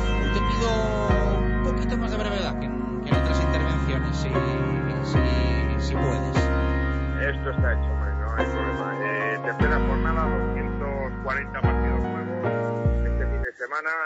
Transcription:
Already playing: G#1 G#2 C3 F#3 G#3 A#3 F#4 A#4 C5
1.08 G#1 G#2 F#3 A#4 D#5
3.11 C#2 C#3 D#3 F3 G#3 C4 D#4 F4 D#5
4.33 C3 C#3 F4 C#5
5.14 C#2 C#3 C4 F4 D#5
5.95 C#3 C4 F4 F5
6.35 C#2 C#3 C4 F4 A#4 D#5
7.58 C#2
8.38 C#3 C4 F4 A#4 C5
8.80 C5 G#5
9.03 D#5 C6
9.20 F5 C#6
9.44 C5 G#5
9.59 G#1 G#2 F#3 B3 A#4
10.24 G#2 F#3 B3 A#4
11.62 B1 G#2 F#3 B3 A#4 G#5
12.04 F#5
12.43 A#2 G#3 D4 A#4 F5
12.85 A#1

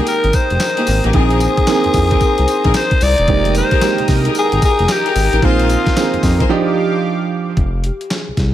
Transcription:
Already playing: D#3 G#3 A#3 G4 A#4 G5 A#5 D#6
0.07 A#4, closed hi-hat, tambourine
0.24 G#1, closed hi-hat
0.33 C5, kick, closed hi-hat, tambourine
0.50 F1, closed hi-hat
0.60 snare, clap, closed hi-hat, tambourine
0.77 A#3 D#4 G4 G#4, closed hi-hat
0.87 G#1, open hi-hat, tambourine
1.03 A1 A#3 D#4 G4 G#4, closed hi-hat
1.13 A#1 D#3 A#3 C4 D#4 G#4 A#4 C5, kick, closed hi-hat
1.30 closed hi-hat
1.40 closed hi-hat, tambourine
1.57 kick, closed hi-hat
1.67 D#3 A#3 C4 G#4, snare, clap, closed hi-hat, tambourine
1.84 F2, closed hi-hat
1.94 F2, kick, open hi-hat, tambourine
2.11 C4 D#4 G#4 A#4, kick, closed hi-hat
2.21 kick, closed hi-hat, tambourine
2.38 C2, closed hi-hat
2.48 closed hi-hat, tambourine
2.64 A#1 C4 D#4 G#4 A#4, kick, closed hi-hat
2.74 C5, snare, clap, closed hi-hat, tambourine
2.91 kick, closed hi-hat
3.01 C2 D5, open hi-hat, tambourine
3.18 E1, closed hi-hat
3.28 F1 D#3 G#3 A#3 G4 A#4 G5 A#5 D#6, kick, closed hi-hat
3.45 closed hi-hat
3.55 C5, closed hi-hat, tambourine
3.71 D#4 G4 G#4 A#4, kick, closed hi-hat
3.81 D#3 G#3 A#3 G4, snare, clap, closed hi-hat, tambourine
3.98 C2, closed hi-hat
4.08 C2, kick, snare, open hi-hat, tambourine
4.25 D#4 G4 G#4 A#4, closed hi-hat
4.35 G#4, closed hi-hat, tambourine
4.52 G#1, closed hi-hat
4.62 G#4, kick, closed hi-hat, tambourine
4.79 F1, closed hi-hat
4.88 G4, snare, clap, closed hi-hat, tambourine
5.05 D#4 G4 G#4 A#4, closed hi-hat
5.16 G#1, open hi-hat, tambourine
5.32 A1 D#4 G4 G#4 A#4, closed hi-hat
5.42 A#1 D#3 A#3 C4 D#4 F4 G#4 A#4 C5 D#6, kick, closed hi-hat
5.59 closed hi-hat
5.70 closed hi-hat, tambourine
5.86 kick, snare, closed hi-hat
5.96 D#3 A#3 C4 G#4, snare, clap, closed hi-hat, tambourine
6.13 F2, closed hi-hat
6.23 F2, kick, snare, open hi-hat, tambourine
6.40 D#4 G#4 A#4 C5, kick, closed hi-hat
6.49 F3 D4 D#4 G4 F5 D6
7.57 F1, kick, closed hi-hat
7.84 G4, closed hi-hat
8.01 closed hi-hat
8.10 G#4, snare, clap, closed hi-hat
8.28 C2
8.37 C2, kick, snare, closed hi-hat

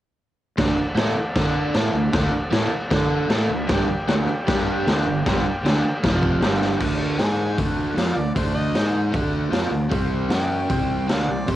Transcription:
0.57 D2 D3 A3 D4 A4 D5 F#5, kick, snare, crash
0.77 muted fingered electric bass stroke, muted overdriven electric guitar stroke
0.95 A2 A3 E4 A4, snare, crash
1.16 muted overdriven electric guitar stroke, muted fingered electric bass stroke
1.35 D3 D4 A4 D5, kick, snare, crash
1.74 A2 A3 E4 A4, snare, crash
1.93 D2 D3 A3
2.13 D2 D3 A3 D4, kick, snare, crash
2.33 muted overdriven electric guitar stroke, muted fingered electric bass stroke
2.51 A2 A3 E4 A4, snare, crash
2.71 D5, muted fingered electric bass stroke, muted overdriven electric guitar stroke
2.90 D3 D4 A4 D5 F#5, kick, snare, crash
3.13 F#5
3.28 A2 A3 E4 A4, snare, crash
3.32 A5
3.49 D2 D3 A3 B5
3.68 G1 G2 D3 G3 G4 D5 G5, kick, snare, crash
3.89 muted overdriven electric guitar stroke, muted fingered electric bass stroke
4.07 D2 D3 A3 D4, snare, crash
4.26 muted fingered electric bass stroke, muted overdriven electric guitar stroke
4.47 G2 G3 D4 G4, kick, snare, crash
4.86 D2 D3 A3 D4, snare, crash
5.06 G1 G2 D3
5.26 G1 G2 D3 G3, kick, snare, crash
5.45 muted fingered electric bass stroke, muted overdriven electric guitar stroke
5.63 D2 D3 A3 D4, snare, crash
5.84 muted fingered electric bass stroke, muted overdriven electric guitar stroke
6.03 F1 F2 C3 F3 F4 C5 F5, kick, snare, crash
6.23 kick
6.40 G1 G2 D3 G3 G4 D5 G5, snare, crash
6.61 snare
6.80 D2 D3 A3 D4 F#4 A4 D5, kick, crash
7.18 G#2 G#3 D#4 G#4 D#5 G#5, snare, open hi-hat
7.57 D2 D3 A3 D4 F#4 A4 D5, kick, open hi-hat
7.97 F2 F3 C4 F4 F5, snare, open hi-hat
8.17 D2 D3 A3 D5
8.35 D2 D3 A3 D4 C5, kick, open hi-hat
8.55 D#5
8.74 G#2 G#3 D#4 G#4 D#5, snare, open hi-hat
9.12 D2 D3 A3 D4 F#4 A4 D5, kick, open hi-hat
9.51 F2 F3 C4 F4, snare, open hi-hat
9.71 D2 D3 A3
9.90 C2 C3 G3 C4 G4 C5, kick, open hi-hat
10.28 F#2 F#3 C#4 F#4 C#5 G5, snare, open hi-hat
10.69 C2 C3 G3 C4 G4 C5, kick, open hi-hat
11.08 D2 D3 A3 D4 F5, snare, open hi-hat
11.28 C2 C3 G3
11.32 D5
11.47 C2 C3 G3 C4 C5, kick, open hi-hat

